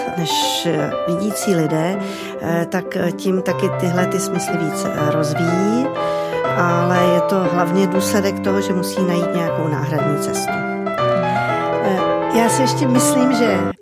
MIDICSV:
0, 0, Header, 1, 2, 480
1, 0, Start_track
1, 0, Key_signature, 0, "major"
1, 0, Tempo, 499584
1, 401, Time_signature, 3, 2, 24, 8
1, 1364, Tempo, 518583
1, 3284, Tempo, 495050
1, 6644, Tempo, 507614
1, 9044, Tempo, 497925
1, 13110, End_track
2, 0, Start_track
2, 0, Title_t, "Grand piano"
2, 0, Program_c, 0, 0
2, 0, Note_on_c, 0, 79, 96
2, 50, Note_on_c, 0, 65, 49
2, 168, Note_on_c, 0, 67, 51
2, 172, Note_off_c, 0, 65, 0
2, 242, Note_off_c, 0, 79, 0
2, 284, Note_on_c, 0, 81, 84
2, 290, Note_off_c, 0, 67, 0
2, 291, Note_on_c, 0, 62, 45
2, 400, Note_on_c, 0, 79, 82
2, 402, Note_off_c, 0, 81, 0
2, 405, Note_off_c, 0, 62, 0
2, 409, Note_on_c, 0, 60, 64
2, 520, Note_off_c, 0, 60, 0
2, 521, Note_on_c, 0, 64, 46
2, 641, Note_on_c, 0, 67, 52
2, 646, Note_off_c, 0, 64, 0
2, 722, Note_off_c, 0, 79, 0
2, 754, Note_on_c, 0, 76, 80
2, 762, Note_on_c, 0, 60, 47
2, 766, Note_off_c, 0, 67, 0
2, 871, Note_off_c, 0, 60, 0
2, 877, Note_off_c, 0, 76, 0
2, 877, Note_on_c, 0, 74, 88
2, 885, Note_on_c, 0, 60, 62
2, 999, Note_off_c, 0, 60, 0
2, 1008, Note_on_c, 0, 64, 47
2, 1096, Note_off_c, 0, 74, 0
2, 1124, Note_on_c, 0, 67, 51
2, 1131, Note_off_c, 0, 64, 0
2, 1250, Note_off_c, 0, 67, 0
2, 1252, Note_on_c, 0, 76, 72
2, 1256, Note_on_c, 0, 60, 45
2, 1360, Note_on_c, 0, 77, 81
2, 1369, Note_off_c, 0, 76, 0
2, 1370, Note_on_c, 0, 53, 54
2, 1371, Note_off_c, 0, 60, 0
2, 1482, Note_off_c, 0, 53, 0
2, 1488, Note_on_c, 0, 64, 43
2, 1608, Note_on_c, 0, 69, 50
2, 1610, Note_off_c, 0, 64, 0
2, 1727, Note_on_c, 0, 60, 47
2, 1731, Note_off_c, 0, 69, 0
2, 1837, Note_on_c, 0, 76, 69
2, 1842, Note_off_c, 0, 77, 0
2, 1846, Note_off_c, 0, 60, 0
2, 1849, Note_on_c, 0, 55, 56
2, 1965, Note_off_c, 0, 55, 0
2, 1970, Note_on_c, 0, 64, 47
2, 2090, Note_on_c, 0, 67, 49
2, 2096, Note_off_c, 0, 64, 0
2, 2217, Note_off_c, 0, 67, 0
2, 2217, Note_on_c, 0, 60, 42
2, 2337, Note_on_c, 0, 55, 50
2, 2341, Note_off_c, 0, 60, 0
2, 2420, Note_off_c, 0, 76, 0
2, 2452, Note_off_c, 0, 55, 0
2, 2454, Note_on_c, 0, 64, 44
2, 2579, Note_on_c, 0, 67, 47
2, 2580, Note_off_c, 0, 64, 0
2, 2692, Note_on_c, 0, 60, 45
2, 2702, Note_off_c, 0, 67, 0
2, 2812, Note_off_c, 0, 60, 0
2, 2819, Note_on_c, 0, 55, 54
2, 2931, Note_off_c, 0, 55, 0
2, 2932, Note_on_c, 0, 62, 38
2, 3056, Note_on_c, 0, 67, 47
2, 3057, Note_off_c, 0, 62, 0
2, 3171, Note_on_c, 0, 59, 40
2, 3177, Note_off_c, 0, 67, 0
2, 3277, Note_on_c, 0, 72, 95
2, 3280, Note_on_c, 0, 48, 66
2, 3286, Note_off_c, 0, 59, 0
2, 3400, Note_on_c, 0, 74, 65
2, 3401, Note_off_c, 0, 72, 0
2, 3510, Note_on_c, 0, 76, 70
2, 3523, Note_off_c, 0, 74, 0
2, 3628, Note_on_c, 0, 77, 73
2, 3639, Note_off_c, 0, 76, 0
2, 3751, Note_off_c, 0, 48, 0
2, 3751, Note_on_c, 0, 76, 101
2, 3759, Note_off_c, 0, 77, 0
2, 3762, Note_on_c, 0, 55, 55
2, 3764, Note_on_c, 0, 64, 53
2, 3768, Note_on_c, 0, 67, 57
2, 4085, Note_off_c, 0, 76, 0
2, 4113, Note_off_c, 0, 55, 0
2, 4114, Note_off_c, 0, 64, 0
2, 4116, Note_off_c, 0, 67, 0
2, 4120, Note_on_c, 0, 79, 89
2, 4236, Note_on_c, 0, 77, 92
2, 4245, Note_on_c, 0, 55, 54
2, 4246, Note_off_c, 0, 79, 0
2, 4247, Note_on_c, 0, 64, 49
2, 4253, Note_on_c, 0, 67, 54
2, 4461, Note_off_c, 0, 77, 0
2, 4473, Note_on_c, 0, 74, 71
2, 4595, Note_on_c, 0, 76, 84
2, 4597, Note_off_c, 0, 55, 0
2, 4598, Note_off_c, 0, 64, 0
2, 4601, Note_off_c, 0, 67, 0
2, 4605, Note_off_c, 0, 74, 0
2, 4719, Note_on_c, 0, 74, 94
2, 4726, Note_off_c, 0, 76, 0
2, 4729, Note_on_c, 0, 47, 71
2, 4941, Note_off_c, 0, 74, 0
2, 5087, Note_on_c, 0, 77, 103
2, 5198, Note_off_c, 0, 47, 0
2, 5201, Note_on_c, 0, 76, 99
2, 5209, Note_on_c, 0, 52, 60
2, 5212, Note_off_c, 0, 77, 0
2, 5214, Note_on_c, 0, 64, 64
2, 5217, Note_on_c, 0, 68, 62
2, 5555, Note_off_c, 0, 52, 0
2, 5558, Note_off_c, 0, 64, 0
2, 5560, Note_off_c, 0, 68, 0
2, 5562, Note_on_c, 0, 72, 82
2, 5566, Note_off_c, 0, 76, 0
2, 5671, Note_on_c, 0, 74, 99
2, 5680, Note_on_c, 0, 52, 58
2, 5684, Note_on_c, 0, 64, 58
2, 5686, Note_off_c, 0, 72, 0
2, 5688, Note_on_c, 0, 68, 66
2, 5890, Note_off_c, 0, 74, 0
2, 6025, Note_off_c, 0, 52, 0
2, 6028, Note_off_c, 0, 64, 0
2, 6030, Note_off_c, 0, 68, 0
2, 6030, Note_on_c, 0, 71, 108
2, 6142, Note_on_c, 0, 76, 127
2, 6153, Note_on_c, 0, 48, 84
2, 6157, Note_off_c, 0, 71, 0
2, 6273, Note_off_c, 0, 76, 0
2, 6273, Note_on_c, 0, 72, 87
2, 6384, Note_on_c, 0, 74, 92
2, 6398, Note_off_c, 0, 72, 0
2, 6505, Note_on_c, 0, 72, 81
2, 6514, Note_off_c, 0, 74, 0
2, 6624, Note_off_c, 0, 48, 0
2, 6632, Note_on_c, 0, 74, 125
2, 6635, Note_off_c, 0, 72, 0
2, 6640, Note_on_c, 0, 52, 67
2, 6644, Note_on_c, 0, 64, 69
2, 6651, Note_on_c, 0, 69, 75
2, 6982, Note_off_c, 0, 52, 0
2, 6985, Note_off_c, 0, 64, 0
2, 6990, Note_off_c, 0, 69, 0
2, 7074, Note_off_c, 0, 74, 0
2, 7102, Note_on_c, 0, 72, 102
2, 7107, Note_on_c, 0, 53, 57
2, 7109, Note_on_c, 0, 50, 86
2, 7115, Note_on_c, 0, 62, 58
2, 7121, Note_on_c, 0, 69, 63
2, 7552, Note_off_c, 0, 72, 0
2, 7554, Note_off_c, 0, 53, 0
2, 7559, Note_off_c, 0, 62, 0
2, 7562, Note_off_c, 0, 69, 0
2, 7578, Note_on_c, 0, 72, 107
2, 7579, Note_off_c, 0, 50, 0
2, 7588, Note_on_c, 0, 43, 68
2, 8059, Note_on_c, 0, 71, 89
2, 8063, Note_off_c, 0, 43, 0
2, 8071, Note_on_c, 0, 55, 58
2, 8073, Note_off_c, 0, 72, 0
2, 8073, Note_on_c, 0, 62, 53
2, 8077, Note_on_c, 0, 67, 57
2, 8423, Note_off_c, 0, 55, 0
2, 8425, Note_off_c, 0, 62, 0
2, 8427, Note_off_c, 0, 67, 0
2, 8516, Note_off_c, 0, 71, 0
2, 8542, Note_on_c, 0, 72, 89
2, 8549, Note_on_c, 0, 55, 50
2, 8556, Note_on_c, 0, 62, 52
2, 8557, Note_on_c, 0, 67, 49
2, 8673, Note_on_c, 0, 74, 80
2, 8674, Note_off_c, 0, 72, 0
2, 8783, Note_on_c, 0, 76, 85
2, 8800, Note_off_c, 0, 74, 0
2, 8900, Note_off_c, 0, 55, 0
2, 8900, Note_on_c, 0, 74, 81
2, 8904, Note_off_c, 0, 62, 0
2, 8905, Note_off_c, 0, 67, 0
2, 8914, Note_off_c, 0, 76, 0
2, 9019, Note_on_c, 0, 72, 89
2, 9031, Note_off_c, 0, 74, 0
2, 9031, Note_on_c, 0, 48, 72
2, 9315, Note_off_c, 0, 72, 0
2, 9505, Note_off_c, 0, 48, 0
2, 9511, Note_on_c, 0, 76, 113
2, 9519, Note_on_c, 0, 55, 58
2, 9524, Note_on_c, 0, 64, 60
2, 9527, Note_on_c, 0, 67, 65
2, 9868, Note_off_c, 0, 55, 0
2, 9870, Note_on_c, 0, 79, 97
2, 9871, Note_off_c, 0, 64, 0
2, 9874, Note_off_c, 0, 67, 0
2, 9879, Note_off_c, 0, 76, 0
2, 9987, Note_on_c, 0, 77, 111
2, 9998, Note_on_c, 0, 55, 63
2, 9999, Note_off_c, 0, 79, 0
2, 9999, Note_on_c, 0, 64, 57
2, 10007, Note_on_c, 0, 67, 64
2, 10209, Note_off_c, 0, 77, 0
2, 10348, Note_off_c, 0, 55, 0
2, 10349, Note_off_c, 0, 64, 0
2, 10353, Note_off_c, 0, 67, 0
2, 10360, Note_on_c, 0, 76, 105
2, 10472, Note_on_c, 0, 74, 127
2, 10482, Note_on_c, 0, 47, 90
2, 10484, Note_off_c, 0, 76, 0
2, 10598, Note_on_c, 0, 76, 94
2, 10600, Note_off_c, 0, 74, 0
2, 10715, Note_on_c, 0, 80, 105
2, 10723, Note_off_c, 0, 76, 0
2, 10835, Note_on_c, 0, 77, 121
2, 10841, Note_off_c, 0, 80, 0
2, 10949, Note_off_c, 0, 47, 0
2, 10961, Note_off_c, 0, 77, 0
2, 10961, Note_on_c, 0, 76, 122
2, 10968, Note_on_c, 0, 52, 75
2, 10972, Note_on_c, 0, 64, 73
2, 10977, Note_on_c, 0, 68, 81
2, 11073, Note_on_c, 0, 74, 92
2, 11082, Note_off_c, 0, 76, 0
2, 11193, Note_on_c, 0, 71, 97
2, 11197, Note_off_c, 0, 74, 0
2, 11308, Note_off_c, 0, 52, 0
2, 11308, Note_on_c, 0, 72, 98
2, 11311, Note_off_c, 0, 64, 0
2, 11314, Note_off_c, 0, 68, 0
2, 11316, Note_off_c, 0, 71, 0
2, 11432, Note_on_c, 0, 74, 120
2, 11433, Note_off_c, 0, 72, 0
2, 11442, Note_on_c, 0, 52, 72
2, 11444, Note_on_c, 0, 64, 64
2, 11448, Note_on_c, 0, 68, 74
2, 11546, Note_on_c, 0, 72, 87
2, 11554, Note_off_c, 0, 74, 0
2, 11669, Note_on_c, 0, 69, 86
2, 11671, Note_off_c, 0, 72, 0
2, 11782, Note_off_c, 0, 52, 0
2, 11784, Note_off_c, 0, 64, 0
2, 11786, Note_off_c, 0, 68, 0
2, 11788, Note_on_c, 0, 71, 107
2, 11791, Note_off_c, 0, 69, 0
2, 11900, Note_on_c, 0, 69, 111
2, 11909, Note_on_c, 0, 52, 63
2, 11910, Note_off_c, 0, 71, 0
2, 11912, Note_on_c, 0, 48, 89
2, 11914, Note_on_c, 0, 64, 60
2, 12117, Note_off_c, 0, 69, 0
2, 12254, Note_on_c, 0, 72, 82
2, 12349, Note_off_c, 0, 52, 0
2, 12351, Note_off_c, 0, 64, 0
2, 12370, Note_on_c, 0, 74, 111
2, 12375, Note_off_c, 0, 48, 0
2, 12379, Note_on_c, 0, 50, 90
2, 12379, Note_on_c, 0, 53, 65
2, 12382, Note_off_c, 0, 72, 0
2, 12387, Note_on_c, 0, 62, 64
2, 12391, Note_on_c, 0, 69, 66
2, 12614, Note_on_c, 0, 76, 90
2, 12623, Note_off_c, 0, 74, 0
2, 12741, Note_on_c, 0, 77, 110
2, 12746, Note_off_c, 0, 76, 0
2, 12834, Note_off_c, 0, 53, 0
2, 12838, Note_off_c, 0, 62, 0
2, 12840, Note_off_c, 0, 69, 0
2, 12858, Note_off_c, 0, 50, 0
2, 12863, Note_on_c, 0, 76, 98
2, 12871, Note_off_c, 0, 77, 0
2, 12873, Note_on_c, 0, 43, 82
2, 12874, Note_on_c, 0, 53, 53
2, 12880, Note_on_c, 0, 59, 60
2, 12882, Note_on_c, 0, 67, 54
2, 13110, Note_off_c, 0, 43, 0
2, 13110, Note_off_c, 0, 53, 0
2, 13110, Note_off_c, 0, 59, 0
2, 13110, Note_off_c, 0, 67, 0
2, 13110, Note_off_c, 0, 76, 0
2, 13110, End_track
0, 0, End_of_file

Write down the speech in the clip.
než vidící lidé, tak tím taky tyhle ty smysly víc rozvíjí, ale je to hlavně důsledek toho, že musí najít nějakou náhradní cestu. Mm-hmm. Já si ještě myslím, že